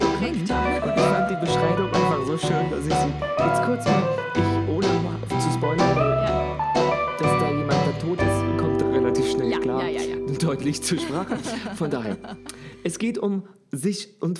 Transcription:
0.00 0.30 D2 medium
0.00 0.13 G3 medium
0.00 0.13 B3 medium
0.00 0.13 E4 medium
0.00 0.14 G4 medium
0.00 snare medium
0.00 hi-hat pedal medium
0.00 ride medium
0.34 ride soft
0.49 1.27 D2 medium
0.49 0.72 D3 medium
0.49 0.72 F#3 medium
0.49 0.72 B3 medium
0.49 0.73 F#4 medium
0.49 0.65 B4 medium
0.49 0.73 B4 medium
0.49 ride medium
0.65 0.81 D5 medium
0.82 0.97 E5 medium
0.97 1.09 D3 medium
0.97 1.10 F#3 medium
0.97 1.10 B3 medium
0.97 1.10 F#4 medium
0.97 1.10 B4 medium
0.97 1.46 F5 medium
0.97 snare medium
0.97 hi-hat pedal medium
0.97 ride medium
1.45 2.24 A1 medium
1.45 1.69 D3 medium
1.45 1.69 F#3 medium
1.45 1.69 B3 medium
1.45 1.69 F#4 medium
1.45 1.70 B4 medium
1.45 1.59 D5 medium
1.45 ride medium
1.62 1.77 D5 medium
1.77 1.93 B4 medium
1.93 2.06 D3 medium
1.93 2.07 F#3 medium
1.93 2.07 B3 medium
1.93 2.87 F#4 medium
1.93 2.07 F#4 medium
1.93 2.07 B4 medium
1.93 snare medium
1.93 hi-hat pedal medium
1.93 ride medium
2.27 ride soft
2.42 3.19 D2 medium
2.42 2.65 D3 medium
2.42 2.66 F#3 medium
2.42 2.66 B3 medium
2.42 2.66 F#4 medium
2.42 2.66 B4 medium
2.42 ride medium
2.90 3.02 D3 medium
2.90 3.03 F#3 medium
2.90 3.03 B3 medium
2.90 3.03 F#4 medium
2.90 3.03 B4 medium
2.90 snare medium
2.90 hi-hat pedal medium
2.90 ride medium
3.22 3.38 D5 medium
3.37 4.15 A1 medium
3.37 3.61 D3 medium
3.37 3.62 F#3 medium
3.37 3.62 B3 medium
3.37 3.62 F#4 medium
3.37 3.62 B4 medium
3.37 3.84 F5 medium
3.37 ride medium
3.86 3.99 D3 medium
3.86 3.99 F#3 medium
3.86 3.99 B3 medium
3.86 3.99 F#4 medium
3.86 4.00 B4 medium
3.86 4.02 D5 medium
3.86 snare medium
3.86 hi-hat pedal medium
3.86 ride medium
4.02 4.18 C5 medium
4.18 4.44 B4 loud
4.35 4.73 G1 medium
4.35 4.58 G3 medium
4.35 4.58 B3 medium
4.35 4.58 E4 medium
4.35 4.58 G4 medium
4.35 ride medium
4.82 5.24 A1 medium
4.82 4.95 G3 medium
4.82 4.95 B3 medium
4.82 4.96 E4 medium
4.82 4.96 G4 medium
4.82 snare medium
4.82 hi-hat pedal medium
4.82 ride medium
5.30 5.72 B1 medium
5.30 5.54 G3 medium
5.30 5.54 B3 medium
5.30 5.54 E4 medium
5.30 5.54 G4 medium
5.30 ride medium
5.64 5.79 B4 medium
5.78 6.20 C2 medium
5.78 5.91 G3 medium
5.78 5.91 B3 medium
5.78 5.91 E4 medium
5.78 5.91 G4 medium
5.78 5.95 D5 medium
5.78 snare medium
5.78 hi-hat pedal medium
5.78 ride medium
5.96 6.40 E5 medium
6.26 7.04 D2 medium
6.26 6.50 D3 medium
6.26 6.50 F#3 medium
6.26 6.50 B3 medium
6.26 6.50 F#4 medium
6.26 6.50 B4 medium
6.26 ride medium
6.40 6.58 D5 medium
6.59 6.75 A5 medium
6.74 6.87 D3 medium
6.74 6.87 F#3 medium
6.74 6.87 B3 medium
6.74 6.87 F#4 medium
6.74 6.88 B4 medium
6.74 6.91 E5 medium
6.74 snare medium
6.74 hi-hat pedal medium
6.74 ride medium
6.91 7.07 D5 medium
7.08 7.23 B4 medium
7.23 8.00 A1 medium
7.23 7.46 D3 medium
7.23 7.46 F#3 medium
7.23 7.46 B3 medium
7.23 7.47 F#4 medium
7.23 7.47 B4 medium
7.23 8.16 D5 medium
7.23 ride medium
7.71 7.83 D3 medium
7.71 7.83 F#3 medium
7.71 7.83 B3 medium
7.71 7.83 F#4 medium
7.71 7.84 B4 medium
7.71 snare medium
7.71 hi-hat pedal medium
7.71 ride medium
8.18 13.09 G1 medium
8.18 13.11 G3 medium
8.18 13.12 B3 medium
8.18 13.14 E4 medium
8.18 13.14 G4 medium
8.18 12.79 D5 medium
8.18 kick loud

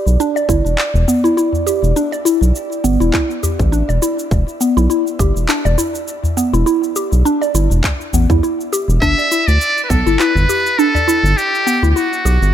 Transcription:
0.00 0.18 G4 medium
0.00 12.54 D5 medium
0.07 0.17 B1 medium
0.07 cabasa soft
0.20 0.34 D4 loud
0.20 cabasa soft
0.36 0.48 D5 medium
0.36 cabasa soft
0.49 0.62 G1 loud
0.49 0.64 E4 medium
0.49 kick medium
0.49 cabasa medium
0.65 0.76 E1 medium
0.65 cabasa soft
0.78 clap medium
0.78 cabasa soft
0.94 1.05 E1 loud
0.94 udu medium
0.94 cabasa soft
1.08 1.23 B3 medium
1.08 cabasa medium
1.24 1.36 E4 medium
1.24 cabasa soft
1.37 1.53 E4 medium
1.37 cabasa soft
1.53 udu medium
1.53 cabasa soft
1.67 1.95 G4 medium
1.67 cabasa medium
1.83 1.94 E1 medium
1.83 cabasa soft
1.96 2.11 D4 loud
1.96 cabasa soft
2.12 2.25 D5 medium
2.12 cabasa soft
2.25 2.41 E4 medium
2.25 cabasa medium
2.42 2.52 B1 medium
2.42 cabasa soft
2.56 cabasa soft
2.72 cabasa soft
2.84 2.98 G1 medium
2.84 3.00 B3 medium
2.84 cabasa medium
3.00 3.11 E1 medium
3.00 3.12 E4 medium
3.00 cabasa soft
3.14 3.29 E4 medium
3.14 kick loud
3.14 clap medium
3.14 cabasa soft
3.31 cabasa soft
3.43 3.71 G4 medium
3.43 udu medium
3.43 cabasa medium
3.59 3.83 A1 loud
3.59 kick loud
3.59 cabasa soft
3.72 3.87 D4 medium
3.72 cabasa soft
3.89 4.00 E1 medium
3.89 4.01 D5 medium
3.89 cabasa soft
4.02 4.18 E4 medium
4.02 cabasa medium
4.19 cabasa soft
4.31 4.45 E1 loud
4.31 kick loud
4.31 cabasa soft
4.48 cabasa soft
4.61 4.76 B3 medium
4.61 cabasa medium
4.77 4.88 B1 medium
4.77 4.89 E4 medium
4.77 cabasa soft
4.90 5.05 E4 medium
4.90 cabasa soft
5.07 cabasa soft
5.19 5.33 G1 medium
5.19 5.48 G4 medium
5.19 kick loud
5.19 cabasa medium
5.36 5.47 E1 medium
5.36 cabasa soft
5.49 5.64 D4 loud
5.49 clap medium
5.49 cabasa soft
5.65 5.76 E1 loud
5.65 5.78 D5 medium
5.65 udu medium
5.65 cabasa soft
5.78 5.94 E4 medium
5.78 cabasa medium
5.95 cabasa soft
6.08 cabasa soft
6.24 udu medium
6.24 cabasa soft
6.37 6.53 B3 medium
6.37 cabasa medium
6.53 6.64 E1 loud
6.53 6.65 E4 medium
6.53 cabasa soft
6.66 6.82 E4 medium
6.66 cabasa soft
6.83 cabasa soft
6.96 7.24 G4 medium
6.96 cabasa medium
7.12 7.23 B1 medium
7.12 cabasa soft
7.25 7.40 D4 loud
7.25 cabasa soft
7.42 7.54 D5 medium
7.42 cabasa soft
7.55 7.68 G1 medium
7.55 7.70 E4 medium
7.55 cabasa medium
7.71 7.81 E1 medium
7.71 udu medium
7.71 cabasa soft
7.84 kick loud
7.84 clap medium
7.84 cabasa soft
8.01 cabasa soft
8.13 8.27 A1 medium
8.13 8.29 B3 medium
8.13 udu medium
8.13 cabasa medium
8.30 8.40 E2 medium
8.30 8.42 E4 medium
8.30 kick loud
8.30 cabasa soft
8.43 8.59 E4 medium
8.43 cabasa soft
8.61 cabasa soft
8.73 9.01 G4 medium
8.73 cabasa medium
8.88 8.99 E1 medium
8.88 cabasa soft
9.01 9.15 G1 loud
9.01 9.17 D4 loud
9.01 9.49 E5 loud
9.01 kick loud
9.01 cabasa soft
9.18 9.31 D5 medium
9.18 cabasa soft
9.32 9.47 E4 medium
9.32 cabasa medium
9.47 9.58 D2 medium
9.47 9.83 D5 loud
9.47 cabasa soft
9.61 cabasa soft
9.78 cabasa soft
9.84 9.91 B4 medium
9.89 10.03 B1 medium
9.89 10.06 B3 medium
9.89 10.21 A4 medium
9.89 kick loud
9.89 cabasa medium
10.06 10.17 G1 medium
10.06 10.19 E4 medium
10.06 cabasa soft
10.19 10.35 E4 medium
10.19 10.80 B4 loud
10.19 clap medium
10.19 cabasa soft
10.35 10.46 G1 loud
10.35 udu medium
10.35 cabasa soft
10.49 10.77 G4 medium
10.49 cabasa medium
10.66 cabasa soft
10.78 10.93 D4 medium
10.78 11.38 A4 medium
10.78 cabasa soft
10.95 11.07 D5 medium
10.95 udu medium
10.95 cabasa soft
11.08 11.23 E4 medium
11.08 cabasa medium
11.23 11.34 G1 medium
11.23 cabasa soft
11.37 11.90 G4 loud
11.37 cabasa soft
11.55 cabasa soft
11.67 11.82 B3 medium
11.67 cabasa medium
11.83 11.94 D2 medium
11.83 11.95 E4 medium
11.83 cabasa soft
11.91 11.97 G4 medium
11.95 12.12 E4 medium
11.95 12.54 F#4 medium
11.95 cabasa soft
12.13 cabasa soft
12.25 12.39 B1 medium
12.25 12.53 G4 medium
12.25 cabasa medium
12.42 12.52 G1 medium
12.42 cabasa soft

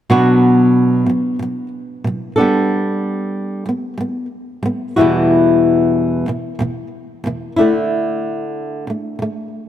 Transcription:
0.10 1.05 B2 medium
0.10 1.07 F#3 medium
0.10 2.39 B3 medium
0.10 2.37 D4 medium
0.10 1.08 F#4 medium
1.06 1.34 B2 soft
1.06 1.35 F#3 soft
1.39 1.66 B2 soft
1.39 1.68 F#3 soft
2.04 2.31 B2 soft
2.04 2.33 F#3 medium
2.36 3.68 B3 soft
2.36 3.67 D4 soft
2.36 3.66 A4 soft
2.41 3.65 G3 soft
3.66 3.93 G3 soft
3.66 3.95 B3 soft
3.98 4.25 G3 soft
3.98 4.27 B3 medium
4.63 4.90 G3 soft
4.63 4.92 B3 medium
4.96 6.27 B2 soft
4.96 6.29 E3 soft
4.96 6.27 G3 soft
4.96 7.56 E4 medium
4.96 6.26 F#4 soft
5.01 6.25 E2 soft
6.26 6.53 E2 soft
6.26 6.54 B2 soft
6.26 6.55 E3 soft
6.59 6.86 E2 soft
6.59 6.87 B2 medium
6.59 6.87 E3 soft
7.24 7.51 E2 soft
7.24 7.52 B2 medium
7.24 7.52 E3 medium
7.56 8.88 A3 soft
7.56 9.68 D4 soft
7.56 8.86 E4 soft
7.61 8.87 D3 soft
8.87 9.14 D3 soft
8.87 9.15 A3 soft
9.19 9.46 D3 soft
9.19 9.47 A3 soft

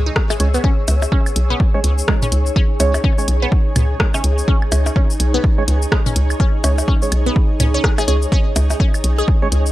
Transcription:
0.00 0.10 C#2 medium
0.00 9.72 G#4 medium
0.00 9.72 C#5 medium
0.00 1.79 E6 medium
0.06 0.09 D#4 medium
0.16 kick loud
0.16 cross-stick loud
0.30 0.32 G#3 medium
0.30 percussion blips medium
0.30 cabasa soft
0.30 claves medium
0.40 0.58 C#2 loud
0.40 0.48 G#3 medium
0.40 0.48 C#4 medium
0.40 0.48 C#5 loud
0.40 closed hi-hat medium
0.54 0.58 B3 medium
0.54 cabasa soft
0.64 0.68 C#4 loud
0.64 9.72 D#4 medium
0.64 kick loud
0.88 1.06 C#2 loud
0.88 closed hi-hat medium
0.88 percussion blips medium
0.88 cabasa medium
1.02 percussion blips medium
1.02 cabasa soft
1.12 1.18 C#4 medium
1.12 kick loud
1.26 cabasa soft
1.26 claves medium
1.36 1.54 B1 loud
1.36 closed hi-hat medium
1.50 1.53 B3 loud
1.60 kick loud
1.74 1.80 G#3 loud
1.74 1.80 C#4 medium
1.74 1.80 C#5 loud
1.74 5.63 G#5 medium
1.84 2.02 C#2 medium
1.84 closed hi-hat medium
1.98 cabasa soft
2.08 2.10 G#3 medium
2.08 kick loud
2.08 cross-stick loud
2.08 claves medium
2.22 2.25 C#4 medium
2.22 mid tom medium
2.22 cabasa soft
2.32 2.50 C#2 medium
2.32 closed hi-hat medium
2.46 cabasa soft
2.56 2.60 C#4 medium
2.56 kick loud
2.80 2.98 C#2 loud
2.80 2.93 G#3 medium
2.80 2.93 C#4 medium
2.80 2.93 C#5 loud
2.80 closed hi-hat loud
2.80 percussion blips medium
2.80 cabasa medium
2.94 percussion blips medium
2.94 cabasa soft
2.94 claves medium
3.04 3.10 C#4 medium
3.04 kick loud
3.18 3.27 G#3 medium
3.18 3.27 C#4 medium
3.18 3.27 C#5 medium
3.18 cabasa soft
3.28 3.46 B1 loud
3.28 closed hi-hat medium
3.42 3.45 B3 loud
3.52 kick loud
3.76 3.94 C#2 medium
3.76 closed hi-hat medium
3.76 mid tom medium
3.76 cabasa soft
3.76 claves medium
4.00 4.02 G#3 medium
4.00 kick loud
4.00 cross-stick loud
4.14 4.17 C#4 medium
4.14 percussion blips medium
4.14 cabasa medium
4.24 4.42 C#2 medium
4.24 closed hi-hat medium
4.38 cabasa soft
4.48 4.52 C#4 loud
4.48 kick loud
4.62 claves medium
4.72 4.90 C#2 loud
4.72 closed hi-hat loud
4.72 percussion blips medium
4.72 cabasa medium
4.86 percussion blips medium
4.86 cabasa soft
4.96 5.02 C#4 medium
4.96 kick loud
5.10 cabasa soft
5.20 5.38 B1 medium
5.20 closed hi-hat medium
5.34 5.37 B3 loud
5.44 kick loud
5.44 claves medium
5.58 5.64 G#3 medium
5.58 5.64 C#4 medium
5.58 5.64 C#5 loud
5.58 9.47 D#5 medium
5.68 5.86 C#2 medium
5.68 closed hi-hat medium
5.82 cabasa soft
5.92 5.94 G#3 medium
5.92 kick loud
5.92 cross-stick loud
6.06 6.09 C#4 medium
6.06 mid tom medium
6.06 cabasa soft
6.16 6.34 C#2 medium
6.16 closed hi-hat loud
6.30 cabasa soft
6.30 claves medium
6.40 6.44 C#4 loud
6.40 kick loud
6.64 6.82 C#2 loud
6.64 6.77 G#3 medium
6.64 6.77 C#4 medium
6.64 6.77 C#5 loud
6.64 closed hi-hat loud
6.64 percussion blips medium
6.64 cabasa soft
6.78 percussion blips medium
6.78 cabasa soft
6.88 6.94 C#4 medium
6.88 kick loud
7.02 7.11 G#3 medium
7.02 7.11 C#4 medium
7.02 7.11 C#5 medium
7.02 cabasa soft
7.12 7.30 B1 medium
7.12 closed hi-hat medium
7.12 claves medium
7.26 7.29 B3 loud
7.36 kick loud
7.60 7.78 C#2 medium
7.60 7.64 C#4 medium
7.60 closed hi-hat loud
7.60 mid tom medium
7.60 cabasa soft
7.74 7.78 C#4 loud
7.84 7.86 G#4 medium
7.84 kick loud
7.84 cross-stick loud
7.98 8.01 G#4 loud
7.98 percussion blips medium
7.98 cabasa soft
7.98 claves medium
8.08 8.26 C#2 loud
8.08 8.16 G#3 medium
8.08 8.16 C#4 medium
8.08 8.14 G#4 medium
8.08 8.16 C#5 loud
8.08 closed hi-hat medium
8.22 cabasa soft
8.32 8.36 C#4 loud
8.32 kick loud
8.56 8.74 C#2 loud
8.56 closed hi-hat loud
8.56 percussion blips medium
8.56 cabasa soft
8.70 percussion blips medium
8.70 cabasa soft
8.80 8.86 C#4 medium
8.80 kick loud
8.94 cabasa soft
8.94 claves medium
9.04 9.22 B1 medium
9.04 closed hi-hat medium
9.18 9.22 G#4 loud
9.28 kick loud
9.42 9.48 G#3 loud
9.42 9.48 C#4 medium
9.42 9.48 C#5 loud
9.42 9.72 G#5 medium
9.52 9.70 C#2 medium
9.52 closed hi-hat medium
9.66 cabasa soft

